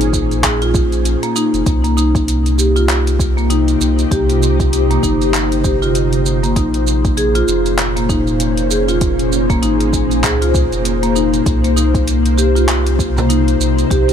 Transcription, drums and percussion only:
0.01 closed hi-hat soft
0.01 shaker soft
0.13 kick medium
0.13 shaker medium
0.31 closed hi-hat soft
0.31 shaker soft
0.44 kick medium
0.44 clap medium
0.44 closed hi-hat medium
0.44 shaker soft
0.62 closed hi-hat soft
0.62 shaker soft
0.74 kick loud
0.74 shaker medium
0.92 closed hi-hat soft
0.92 shaker soft
1.05 closed hi-hat medium
1.05 shaker soft
1.23 closed hi-hat soft
1.23 shaker soft
1.36 shaker medium
1.54 closed hi-hat soft
1.54 shaker soft
1.66 kick loud
1.66 closed hi-hat medium
1.66 shaker soft
1.84 closed hi-hat soft
1.84 shaker soft
1.98 shaker medium
2.15 kick loud
2.15 closed hi-hat soft
2.15 shaker soft
2.28 closed hi-hat medium
2.28 shaker soft
2.46 closed hi-hat soft
2.46 shaker soft
2.59 shaker medium
2.76 closed hi-hat soft
2.76 shaker soft
2.89 clap medium
2.89 closed hi-hat medium
2.89 shaker soft
3.07 closed hi-hat soft
3.07 shaker soft
3.19 kick loud
3.19 shaker medium
3.38 shaker soft
3.50 closed hi-hat medium
3.50 shaker soft
3.68 closed hi-hat soft
3.68 shaker soft
3.81 shaker medium
3.99 closed hi-hat soft
3.99 shaker soft
4.11 kick loud
4.11 closed hi-hat medium
4.11 shaker soft
4.30 closed hi-hat soft
4.30 shaker soft
4.43 shaker medium
4.60 kick medium
4.60 closed hi-hat soft
4.60 shaker soft
4.73 closed hi-hat medium
4.73 shaker soft
4.91 closed hi-hat soft
4.91 shaker soft
5.03 kick medium
5.03 shaker medium
5.22 closed hi-hat soft
5.22 shaker soft
5.34 clap medium
5.34 closed hi-hat medium
5.34 shaker soft
5.52 closed hi-hat soft
5.52 shaker soft
5.64 kick loud
5.64 shaker medium
5.83 shaker soft
5.95 closed hi-hat medium
5.95 shaker soft
6.13 closed hi-hat soft
6.13 shaker soft
6.26 shaker medium
6.44 closed hi-hat soft
6.44 shaker soft
6.56 kick loud
6.56 closed hi-hat medium
6.56 shaker soft
6.74 closed hi-hat soft
6.74 shaker soft
6.87 shaker medium
7.05 kick loud
7.05 closed hi-hat soft
7.05 shaker soft
7.18 closed hi-hat medium
7.18 shaker soft
7.35 closed hi-hat soft
7.35 shaker soft
7.48 shaker medium
7.66 closed hi-hat soft
7.66 shaker soft
7.79 clap medium
7.79 closed hi-hat medium
7.79 shaker soft
7.97 closed hi-hat soft
7.97 shaker soft
8.09 kick loud
8.09 shaker medium
8.27 shaker soft
8.40 closed hi-hat medium
8.40 shaker soft
8.57 closed hi-hat soft
8.57 shaker soft
8.71 shaker medium
8.89 closed hi-hat soft
8.89 shaker soft
9.01 kick loud
9.01 closed hi-hat medium
9.01 shaker soft
9.19 closed hi-hat soft
9.19 shaker soft
9.32 shaker medium
9.50 kick loud
9.50 closed hi-hat soft
9.50 shaker soft
9.63 closed hi-hat medium
9.63 shaker soft
9.80 closed hi-hat soft
9.80 shaker soft
9.93 kick medium
9.93 shaker medium
10.11 closed hi-hat soft
10.11 shaker soft
10.24 kick medium
10.24 clap medium
10.24 closed hi-hat medium
10.24 shaker soft
10.42 closed hi-hat soft
10.42 shaker soft
10.54 kick loud
10.54 shaker medium
10.72 closed hi-hat soft
10.72 shaker soft
10.85 closed hi-hat medium
10.85 shaker soft
11.03 closed hi-hat soft
11.03 shaker soft
11.16 shaker medium
11.34 closed hi-hat soft
11.34 shaker soft
11.46 kick loud
11.46 closed hi-hat medium
11.46 shaker soft
11.64 closed hi-hat soft
11.64 shaker soft
11.77 shaker medium
11.94 kick loud
11.94 closed hi-hat soft
11.94 shaker soft
12.08 closed hi-hat medium
12.08 shaker soft
12.26 closed hi-hat soft
12.26 shaker soft
12.38 shaker medium
12.56 closed hi-hat soft
12.56 shaker soft
12.69 clap medium
12.69 closed hi-hat medium
12.69 shaker soft
12.87 closed hi-hat soft
12.87 shaker soft
12.99 kick loud
12.99 shaker medium
13.18 frame drum medium
13.18 shaker soft
13.30 closed hi-hat medium
13.30 shaker soft
13.48 closed hi-hat soft
13.48 shaker soft
13.61 shaker medium
13.79 closed hi-hat soft
13.79 shaker soft
13.91 kick loud
13.91 closed hi-hat medium
13.91 shaker soft
14.09 closed hi-hat soft
14.09 shaker soft

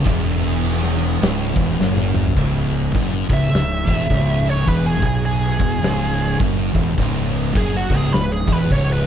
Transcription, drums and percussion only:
0.05 kick loud
0.05 crash medium
0.41 crash medium
0.63 crash medium
0.83 snare soft
0.98 crash medium
1.21 snare loud
1.21 crash medium
1.56 kick loud
1.56 crash medium
1.81 snare medium
1.97 high tom medium
2.14 mid tom medium
2.26 floor tom loud
2.37 kick loud
2.37 crash loud
2.37 crash medium
2.72 crash medium
2.95 kick loud
2.95 crash medium
3.30 kick loud
3.30 crash medium
3.53 snare loud
3.53 crash medium
3.87 kick loud
3.87 crash medium
4.10 kick loud
4.10 crash medium
4.45 crash medium
4.67 kick loud
4.67 crash medium
5.02 kick loud
5.02 crash medium
5.25 crash medium
5.60 kick loud
5.60 crash medium
5.82 snare loud
5.82 crash medium
6.17 crash medium
6.39 kick loud
6.39 crash medium
6.74 kick loud
6.74 crash medium
6.98 kick loud
6.98 crash medium
7.32 crash medium
7.55 kick loud
7.55 crash medium
7.75 snare soft
7.90 kick loud
7.90 crash medium
8.12 snare loud
8.12 crash medium
8.47 kick loud
8.47 crash medium
8.71 kick loud
8.71 crash medium

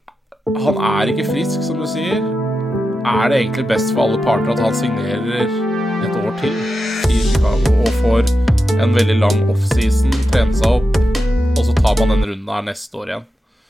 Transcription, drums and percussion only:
7.04 kick loud
7.04 closed hi-hat medium
7.04 crash medium
7.35 kick loud
7.35 closed hi-hat medium
7.66 kick loud
7.66 closed hi-hat medium
7.86 snare loud
7.86 closed hi-hat medium
8.27 closed hi-hat medium
8.48 kick medium
8.58 closed hi-hat medium
8.68 closed hi-hat medium
8.99 closed hi-hat medium
9.30 closed hi-hat medium
9.71 kick medium
9.71 cross-stick medium
9.71 closed hi-hat medium
9.81 closed hi-hat medium
10.12 snare loud
10.12 closed hi-hat medium
10.23 closed hi-hat soft
10.33 kick loud
10.33 closed hi-hat medium
10.64 kick loud
10.64 closed hi-hat medium
10.94 kick loud
10.94 closed hi-hat medium
11.15 snare loud
11.15 closed hi-hat medium
11.56 closed hi-hat medium
11.77 kick loud
11.87 closed hi-hat medium
11.97 closed hi-hat medium

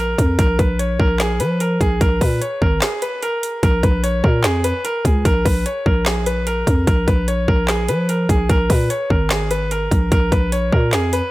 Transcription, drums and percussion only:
0.18 kick medium
0.18 closed hi-hat medium
0.39 kick loud
0.39 closed hi-hat medium
0.59 kick medium
0.59 closed hi-hat medium
0.79 closed hi-hat medium
1.00 kick medium
1.20 snare loud
1.20 clap loud
1.20 closed hi-hat loud
1.40 closed hi-hat medium
1.60 closed hi-hat medium
1.81 kick medium
1.81 closed hi-hat medium
2.01 kick loud
2.01 closed hi-hat medium
2.21 kick loud
2.21 open hi-hat medium
2.42 closed hi-hat medium
2.62 kick medium
2.82 snare loud
2.82 clap loud
2.82 closed hi-hat medium
3.02 closed hi-hat medium
3.23 closed hi-hat medium
3.43 closed hi-hat medium
3.63 kick loud
3.63 closed hi-hat medium
3.83 kick loud
3.83 closed hi-hat medium
4.04 closed hi-hat medium
4.24 kick medium
4.44 snare loud
4.44 clap loud
4.44 closed hi-hat medium
4.64 closed hi-hat medium
4.85 closed hi-hat medium
5.05 kick medium
5.05 closed hi-hat medium
5.25 kick loud
5.25 closed hi-hat medium
5.45 kick medium
5.45 open hi-hat medium
5.66 closed hi-hat medium
5.86 kick medium
6.06 snare loud
6.06 clap loud
6.06 closed hi-hat medium
6.26 closed hi-hat medium
6.47 closed hi-hat medium
6.67 kick medium
6.67 closed hi-hat medium
6.87 kick loud
6.87 closed hi-hat medium
7.08 kick loud
7.08 closed hi-hat medium
7.28 closed hi-hat medium
7.48 kick medium
7.68 snare loud
7.68 clap loud
7.68 closed hi-hat medium
7.89 closed hi-hat medium
8.09 closed hi-hat medium
8.29 kick medium
8.29 closed hi-hat medium
8.50 kick loud
8.50 closed hi-hat medium
8.70 kick loud
8.70 open hi-hat medium
8.90 closed hi-hat medium
9.10 kick medium
9.30 snare loud
9.30 clap loud
9.30 closed hi-hat medium
9.51 closed hi-hat medium
9.71 closed hi-hat medium
9.91 kick medium
9.91 closed hi-hat medium
10.12 kick loud
10.12 closed hi-hat medium
10.32 kick loud
10.32 closed hi-hat medium
10.52 closed hi-hat medium
10.73 kick medium
10.93 snare loud
10.93 clap loud
10.93 closed hi-hat medium
11.13 closed hi-hat medium

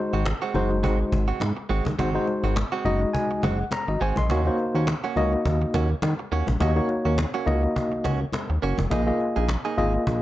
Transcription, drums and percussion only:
0.13 cajon slap soft
0.26 cajon slap medium
0.26 cajon slap loud
0.26 high conga medium
0.42 cajon slap soft
0.55 cajon slap soft
0.55 low conga medium
0.71 cajon slap soft
0.84 cajon bass loud
1.00 cajon slap soft
1.12 cajon bass medium
1.12 muted conga medium
1.29 cajon slap soft
1.40 cajon slap medium
1.40 cajon slap loud
1.40 high conga medium
1.58 cajon slap soft
1.85 cajon bass medium
1.85 high conga medium
1.99 cajon bass loud
1.99 muted conga soft
2.16 cajon slap soft
2.27 cajon slap soft
2.27 muted conga soft
2.44 cajon slap soft
2.56 cajon slap medium
2.56 cajon slap loud
2.56 high conga medium
2.73 cajon slap soft
2.86 low conga medium
3.02 cajon slap soft
3.15 cajon bass loud
3.31 cajon slap soft
3.43 cajon bass medium
3.43 muted conga medium
3.43 low conga medium
3.59 cajon slap soft
3.71 cajon slap medium
3.71 cajon slap loud
3.71 high conga medium
3.88 cajon slap soft
4.16 cajon bass medium
4.16 high conga medium
4.30 cajon bass loud
4.30 muted conga soft
4.46 cajon slap soft
4.58 cajon slap soft
4.75 cajon slap soft
4.87 cajon slap medium
4.87 cajon slap loud
4.87 high conga medium
5.04 cajon slap soft
5.16 cajon slap soft
5.16 low conga medium
5.33 cajon slap soft
5.46 cajon bass loud
5.61 cajon slap soft
5.74 cajon bass medium
5.74 muted conga medium
5.90 cajon slap soft
6.02 cajon slap medium
6.02 cajon slap loud
6.02 high conga medium
6.19 cajon slap soft
6.47 cajon bass medium
6.47 high conga medium
6.61 cajon bass loud
6.61 muted conga soft
6.77 cajon slap soft
6.89 cajon slap soft
6.89 muted conga soft
7.06 cajon slap soft
7.18 cajon slap medium
7.18 cajon slap loud
7.18 high conga medium
7.35 cajon slap soft
7.47 cajon slap soft
7.47 low conga medium
7.64 cajon slap soft
7.76 cajon bass loud
7.92 cajon slap soft
8.05 cajon bass medium
8.05 muted conga medium
8.05 low conga medium
8.21 cajon slap soft
8.33 cajon slap medium
8.33 cajon slap loud
8.33 high conga medium
8.50 cajon slap soft
8.78 cajon bass medium
8.78 high conga medium
8.91 cajon bass loud
8.91 muted conga soft
9.08 cajon slap soft
9.20 cajon slap soft
9.36 cajon slap soft
9.48 cajon slap medium
9.48 cajon slap loud
9.48 high conga medium
9.65 cajon slap soft
9.78 cajon slap soft
9.78 low conga medium
9.94 cajon slap soft
10.07 cajon bass loud

